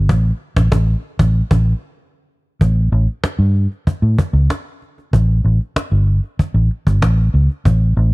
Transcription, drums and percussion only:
0.09 cajon bass loud
0.09 cajon slap medium
0.57 cajon bass loud
0.57 cajon slap loud
0.72 cajon bass loud
0.72 cajon slap loud
1.19 cajon bass loud
1.19 cajon slap loud
1.51 cajon bass loud
1.51 cajon slap loud
2.61 cajon bass loud
2.92 cajon slap soft
3.08 cajon slap soft
3.24 cajon slap loud
3.55 cajon slap soft
3.72 cajon slap soft
3.87 cajon bass medium
4.18 cajon bass loud
4.35 cajon slap soft
4.50 cajon slap loud
4.82 cajon slap soft
4.98 cajon slap soft
5.13 cajon bass loud
5.45 cajon slap soft
5.61 cajon slap soft
5.76 cajon slap loud
6.08 cajon slap soft
6.24 cajon slap soft
6.39 cajon bass medium
6.71 cajon slap soft
6.87 cajon bass medium
7.02 cajon slap loud
7.35 cajon slap soft
7.50 cajon slap soft
7.65 cajon bass loud
7.97 cajon slap soft

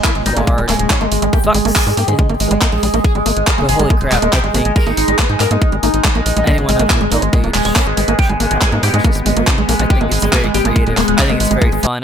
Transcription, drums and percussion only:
0.04 kick loud
0.04 clap loud
0.04 closed hi-hat medium
0.15 closed hi-hat soft
0.26 open hi-hat medium
0.37 closed hi-hat medium
0.47 kick loud
0.47 closed hi-hat medium
0.58 closed hi-hat soft
0.69 clap medium
0.69 open hi-hat loud
0.79 closed hi-hat medium
0.90 kick loud
0.90 clap loud
0.90 closed hi-hat medium
1.01 closed hi-hat soft
1.12 open hi-hat medium
1.22 closed hi-hat medium
1.33 kick loud
1.33 closed hi-hat medium
1.44 closed hi-hat soft
1.54 open hi-hat loud
1.65 closed hi-hat medium
1.76 kick loud
1.76 clap loud
1.76 closed hi-hat medium
1.87 closed hi-hat soft
1.97 open hi-hat loud
2.08 closed hi-hat medium
2.19 kick loud
2.19 closed hi-hat medium
2.29 closed hi-hat soft
2.40 open hi-hat loud
2.51 closed hi-hat medium
2.62 kick loud
2.62 clap loud
2.62 closed hi-hat medium
2.72 closed hi-hat soft
2.83 open hi-hat medium
2.94 closed hi-hat medium
3.04 kick loud
3.04 closed hi-hat medium
3.15 closed hi-hat soft
3.26 open hi-hat loud
3.37 closed hi-hat soft
3.47 kick loud
3.47 clap loud
3.47 closed hi-hat medium
3.58 closed hi-hat soft
3.69 open hi-hat loud
3.79 closed hi-hat medium
3.90 kick loud
3.90 closed hi-hat medium
4.01 closed hi-hat soft
4.12 clap medium
4.12 open hi-hat loud
4.22 closed hi-hat medium
4.33 kick loud
4.33 clap loud
4.33 closed hi-hat medium
4.44 closed hi-hat soft
4.54 open hi-hat loud
4.65 closed hi-hat medium
4.76 kick loud
4.76 closed hi-hat medium
4.87 closed hi-hat soft
4.97 open hi-hat loud
5.08 closed hi-hat medium
5.19 kick loud
5.19 clap loud
5.19 closed hi-hat medium
5.29 closed hi-hat soft
5.40 clap medium
5.40 open hi-hat loud
5.51 closed hi-hat medium
5.62 kick loud
5.62 closed hi-hat medium
5.72 closed hi-hat soft
5.83 open hi-hat loud
5.94 closed hi-hat soft
6.04 kick loud
6.04 clap loud
6.04 closed hi-hat medium
6.15 closed hi-hat soft
6.26 open hi-hat medium
6.37 closed hi-hat soft
6.47 kick loud
6.47 closed hi-hat medium
6.58 closed hi-hat soft
6.69 open hi-hat loud
6.79 closed hi-hat medium
6.90 kick loud
6.90 clap loud
6.90 closed hi-hat soft
7.01 closed hi-hat soft
7.12 open hi-hat loud
7.22 closed hi-hat soft
7.33 kick loud
7.33 closed hi-hat medium
7.44 closed hi-hat soft
7.54 clap medium
7.54 open hi-hat loud
7.65 closed hi-hat medium
7.76 kick loud
7.76 clap loud
7.76 closed hi-hat medium
7.87 closed hi-hat soft
7.97 open hi-hat loud
8.08 closed hi-hat medium
8.19 kick loud
8.19 closed hi-hat medium
8.29 closed hi-hat soft
8.40 open hi-hat loud
8.51 closed hi-hat medium
8.62 kick loud
8.62 clap loud
8.62 closed hi-hat medium
8.72 closed hi-hat soft
8.83 open hi-hat medium
8.94 closed hi-hat soft
9.04 kick loud
9.04 closed hi-hat medium
9.15 closed hi-hat soft
9.26 open hi-hat loud
9.37 closed hi-hat medium
9.47 kick loud
9.47 clap loud
9.47 closed hi-hat medium
9.58 closed hi-hat soft
9.69 open hi-hat medium
9.79 closed hi-hat medium
9.90 kick loud
9.90 closed hi-hat medium
10.01 closed hi-hat soft
10.12 open hi-hat loud
10.22 closed hi-hat medium
10.33 kick loud
10.33 clap loud
10.33 closed hi-hat medium
10.44 closed hi-hat soft
10.54 open hi-hat medium
10.65 closed hi-hat medium
10.76 kick loud
10.76 closed hi-hat medium
10.87 closed hi-hat soft
10.97 clap medium
10.97 open hi-hat loud
11.08 closed hi-hat medium
11.19 kick loud
11.19 clap loud
11.19 closed hi-hat medium
11.29 closed hi-hat soft
11.40 open hi-hat medium
11.51 closed hi-hat medium
11.62 kick loud
11.62 closed hi-hat medium
11.72 closed hi-hat soft
11.83 open hi-hat loud

